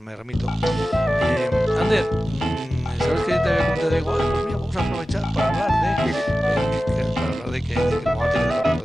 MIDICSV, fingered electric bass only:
0, 0, Header, 1, 2, 480
1, 0, Start_track
1, 0, Key_signature, 0, "minor"
1, 0, Tempo, 297324
1, 536, Time_signature, 4, 2, 24, 8
1, 14224, End_track
2, 0, Start_track
2, 0, Title_t, "Fingered electric bass"
2, 0, Program_c, 0, 33
2, 533, Note_on_c, 0, 33, 96
2, 1302, Note_off_c, 0, 33, 0
2, 1494, Note_on_c, 0, 33, 99
2, 1879, Note_off_c, 0, 33, 0
2, 1977, Note_on_c, 0, 40, 89
2, 2169, Note_off_c, 0, 40, 0
2, 2452, Note_on_c, 0, 33, 99
2, 3221, Note_off_c, 0, 33, 0
2, 3418, Note_on_c, 0, 33, 102
2, 3801, Note_off_c, 0, 33, 0
2, 3896, Note_on_c, 0, 40, 82
2, 4088, Note_off_c, 0, 40, 0
2, 4379, Note_on_c, 0, 28, 95
2, 5146, Note_off_c, 0, 28, 0
2, 5339, Note_on_c, 0, 28, 109
2, 5721, Note_off_c, 0, 28, 0
2, 5822, Note_on_c, 0, 35, 95
2, 6011, Note_off_c, 0, 35, 0
2, 6300, Note_on_c, 0, 28, 89
2, 7066, Note_off_c, 0, 28, 0
2, 7259, Note_on_c, 0, 28, 103
2, 7641, Note_off_c, 0, 28, 0
2, 7735, Note_on_c, 0, 35, 87
2, 7927, Note_off_c, 0, 35, 0
2, 8219, Note_on_c, 0, 33, 96
2, 8985, Note_off_c, 0, 33, 0
2, 9176, Note_on_c, 0, 33, 101
2, 9560, Note_off_c, 0, 33, 0
2, 9652, Note_on_c, 0, 40, 86
2, 9845, Note_off_c, 0, 40, 0
2, 10134, Note_on_c, 0, 33, 90
2, 10902, Note_off_c, 0, 33, 0
2, 11094, Note_on_c, 0, 33, 106
2, 11477, Note_off_c, 0, 33, 0
2, 11571, Note_on_c, 0, 40, 90
2, 11764, Note_off_c, 0, 40, 0
2, 12054, Note_on_c, 0, 28, 89
2, 12821, Note_off_c, 0, 28, 0
2, 13012, Note_on_c, 0, 28, 105
2, 13396, Note_off_c, 0, 28, 0
2, 13496, Note_on_c, 0, 35, 88
2, 13687, Note_off_c, 0, 35, 0
2, 13973, Note_on_c, 0, 40, 98
2, 14152, Note_off_c, 0, 40, 0
2, 14224, End_track
0, 0, End_of_file